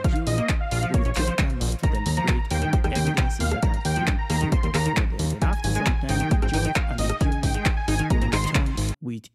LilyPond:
<<
  \new Staff \with { instrumentName = "Supersaw synth" } { \time 4/4 \key ees \mixolydian \tempo 4 = 134 f''8 ees''8 r16 f''8 r16 des''8 c''8 r4 | bes''8 r16 bes''8 r16 g''8 r16 g''8 r16 g''8 f''8 | bes''8 g''8 r16 bes''8 r16 c'''8 bes''8 r4 | aes''8 r16 aes''8 r16 g''8 r16 g''8 r16 f''8 ees''8 |
aes''8 g''8 r16 aes''8 r16 bes''8 c'''8 r4 | }
  \new Staff \with { instrumentName = "Acid bass" } { \clef bass \time 4/4 \key ees \mixolydian f16 r8 bes16 r8 f'16 f16 bes16 des'16 f'16 f16 bes16 r8. | ees16 r8 f16 g16 r16 bes16 ees16 r16 g16 bes16 ees16 f16 r8. | ees16 r8 f16 g16 r16 bes16 ees16 r16 g16 bes16 ees16 r4 | ees16 r8 aes16 r8 ees'16 ees16 aes16 c'16 ees'16 ees16 aes16 r8. |
ees16 r8 aes16 c'16 r16 ees'16 ees16 aes16 c'16 ees'16 ees16 aes16 r8. | }
  \new Staff \with { instrumentName = "Analog synth bass" } { \clef bass \time 4/4 \key ees \mixolydian r8 bes,,16 r8. bes,,16 r8 bes,,16 bes,,16 r8. bes,,16 r16 | r8 ees,16 r8. ees,16 r8 ees,16 ees,16 r8. ees,16 r16 | r8 ees,16 r8. ees,16 r8 ees,16 ees,16 r8. ees,16 r16 | r8 aes,,16 r8. aes,,16 r8 aes,,16 aes,,16 r8. aes,,16 r16 |
r8 aes,,16 r8. aes,,16 r8 aes,,16 aes,,16 r8. aes,,16 r16 | }
  \new DrumStaff \with { instrumentName = "Drums" } \drummode { \time 4/4 <hh bd>16 hh16 hho16 hh16 <hc hh bd>8 hho16 hh16 <hh bd>16 hh16 <hc hho>16 hh16 <hc hh bd>16 hh16 hho16 hh16 | <hh bd>16 hh16 hho16 hh16 <hc hh bd>8 hho16 hh16 <hh bd>16 <hh ss>16 hho16 hh16 <hc hh bd>8 hho16 <hh ss>16 | <hh bd>16 hh16 hho16 hh16 <hc hh bd>8 <hho ss>16 hh16 <hh bd>16 hh16 <hc hho ss>16 hh16 <hc hh bd>8 hho16 hh16 | <hh bd>16 hh16 hho16 hh16 <hc hh bd>8 hho16 hh16 <hh bd>16 <hh ss>16 hho16 hh16 <hc hh bd>8 hho16 <hh ss>16 |
<hh bd>16 hh16 <hho bd>16 hh16 <hc hh bd>8 <hho ss>16 hh16 <hh bd>16 hh16 <hc hho ss>16 hh16 <hc hh bd>16 hh16 hho16 hh16 | }
>>